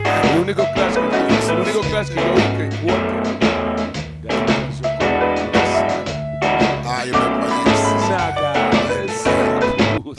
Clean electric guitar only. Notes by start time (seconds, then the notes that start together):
0.05 E3 G#3 D4 F#4
0.75 B2 D#3 A3 C#4
1.28 B2 D#3 A3 C#4
2.17 B2 D#3 A3 C#4
2.88 B2 D#3 A3 C#4
3.41 B2 D#3 A3 C#4
4.29 B2 D#3 A3 C#4
5.00 E3 G#3 D4 F#4
5.53 E3 G#3 D4 F#4
6.42 E3 G#3 D4 F#4
7.13 B2 D#3 A3 C#4
7.66 B2 D#3 A3 C#4
8.55 B2 D#3 A3 C#4
9.25 B2 D#3 A3 C#4
9.78 B2 D#3 A3 C#4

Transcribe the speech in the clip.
el único clash que el único clash que yo vi que cool que era Guy. Guy clashó con which was Snaga, my boy. Ah, yo me vaya ahí. Snaga. Snaga puss.